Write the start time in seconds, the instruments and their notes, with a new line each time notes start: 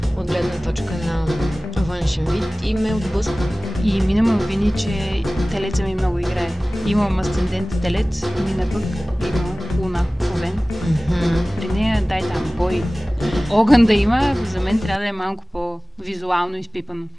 0.02 fingered electric bass D2, kick, closed hi-hat
0.27 fingered electric bass G2, snare, closed hi-hat
0.40 fingered electric bass D2, snare
0.52 closed hi-hat
0.65 kick
0.77 fingered electric bass G2, clean electric guitar A3, open hi-hat
0.90 fingered electric bass D2, clean electric guitar F3
1.02 closed hi-hat
1.14 kick
1.27 fingered electric bass D3, clean electric guitar D3, snare, closed hi-hat
1.39 fingered electric bass D3, clean electric guitar F3, kick, snare, closed hi-hat
1.51 closed hi-hat
1.64 clean electric guitar G3
1.76 fingered electric bass C2, clean electric guitar F3, kick, closed hi-hat
1.89 closed hi-hat
2.01 fingered electric bass C2, kick, snare, closed hi-hat
2.26 fingered electric bass A1, kick, snare, closed hi-hat
2.39 fingered electric bass F2, snare, closed hi-hat
2.51 closed hi-hat
2.64 kick, closed hi-hat
2.76 clean electric guitar A3, open hi-hat
2.89 fingered electric bass D2, clean electric guitar F3
3.01 snare, closed hi-hat
3.13 kick, closed hi-hat
3.25 clean electric guitar D3, snare, closed hi-hat
3.38 clean electric guitar F3, kick, snare, closed hi-hat
3.50 fingered electric bass G2, snare, closed hi-hat
3.62 clean electric guitar G3, snare, closed hi-hat
3.75 clean electric guitar F3, muted fingered electric bass stroke, kick, closed hi-hat
3.88 fingered electric bass A1, snare, closed hi-hat
4.00 fingered electric bass D2, kick, closed hi-hat
4.25 fingered electric bass G2, snare, closed hi-hat
4.38 fingered electric bass D2, snare
4.50 closed hi-hat
4.62 kick, snare
4.75 fingered electric bass G2, clean electric guitar A3, open hi-hat
4.87 fingered electric bass D2, clean electric guitar F3
5.00 closed hi-hat
5.12 kick
5.24 clean electric guitar D3, fingered electric bass D3, snare, closed hi-hat
5.37 fingered electric bass D3, clean electric guitar F3, kick, snare, closed hi-hat
5.48 snare, closed hi-hat
5.62 clean electric guitar G3
5.73 fingered electric bass C2, clean electric guitar F3, kick, closed hi-hat
5.86 closed hi-hat
5.98 fingered electric bass C2, kick, closed hi-hat
6.23 fingered electric bass A1, kick, snare, closed hi-hat
6.36 fingered electric bass F2, snare, closed hi-hat
6.48 closed hi-hat
6.60 kick, snare, closed hi-hat
6.73 clean electric guitar A3, snare, open hi-hat
6.86 fingered electric bass D2, clean electric guitar F3
6.98 closed hi-hat
7.10 kick, closed hi-hat
7.23 clean electric guitar D3, snare, closed hi-hat
7.35 muted clean electric guitar stroke, kick, snare, closed hi-hat
7.47 fingered electric bass G2, closed hi-hat
7.59 clean electric guitar G3, closed hi-hat
7.72 clean electric guitar F3, muted fingered electric bass stroke, kick, closed hi-hat
7.84 fingered electric bass A1, closed hi-hat
7.96 fingered electric bass D2, kick, closed hi-hat
8.21 fingered electric bass G2, snare, closed hi-hat
8.35 fingered electric bass D2, snare
8.46 closed hi-hat
8.59 kick, snare
8.71 fingered electric bass G2, clean electric guitar A3, open hi-hat
8.83 fingered electric bass D2, clean electric guitar F3
8.96 closed hi-hat
9.08 kick
9.20 clean electric guitar D3, fingered electric bass D3, snare, closed hi-hat
9.33 fingered electric bass D3, clean electric guitar F3, kick, snare, closed hi-hat
9.45 closed hi-hat
9.58 clean electric guitar G3, snare
9.70 fingered electric bass C2, clean electric guitar F3, kick, closed hi-hat
9.83 closed hi-hat
9.95 fingered electric bass C2, kick, snare, closed hi-hat
10.20 fingered electric bass A1, kick, snare, closed hi-hat
10.33 fingered electric bass F2, snare, closed hi-hat
10.45 closed hi-hat
10.58 kick, closed hi-hat
10.70 clean electric guitar A3, snare, open hi-hat
10.82 fingered electric bass D2, clean electric guitar F3
10.95 closed hi-hat
11.08 kick, snare, closed hi-hat
11.20 clean electric guitar D3, snare, closed hi-hat
11.33 clean electric guitar F3, kick, snare, closed hi-hat
11.45 fingered electric bass G2, snare, closed hi-hat
11.58 clean electric guitar G3, snare, closed hi-hat
11.70 clean electric guitar F3, muted fingered electric bass stroke, kick, closed hi-hat
11.82 fingered electric bass A1, closed hi-hat
11.94 fingered electric bass D2, kick, closed hi-hat
12.19 fingered electric bass G2, snare, closed hi-hat
12.33 fingered electric bass D2, snare
12.45 closed hi-hat
12.57 kick, snare
12.69 fingered electric bass G2, clean electric guitar A3, snare, open hi-hat
12.83 fingered electric bass D2, clean electric guitar F3
12.95 closed hi-hat
13.07 kick
13.20 clean electric guitar D3, fingered electric bass D3, snare, closed hi-hat
13.32 fingered electric bass D3, clean electric guitar F3, kick, snare, closed hi-hat
13.45 closed hi-hat
13.70 fingered electric bass C2, clean electric guitar F3, kick, closed hi-hat
13.83 snare, closed hi-hat
13.95 fingered electric bass C2, kick, snare, closed hi-hat
14.20 fingered electric bass A1, kick, snare, closed hi-hat
14.32 fingered electric bass F2, snare, closed hi-hat
14.45 closed hi-hat
14.57 kick, snare, closed hi-hat
14.69 clean electric guitar A3, open hi-hat
14.82 fingered electric bass D2, clean electric guitar F3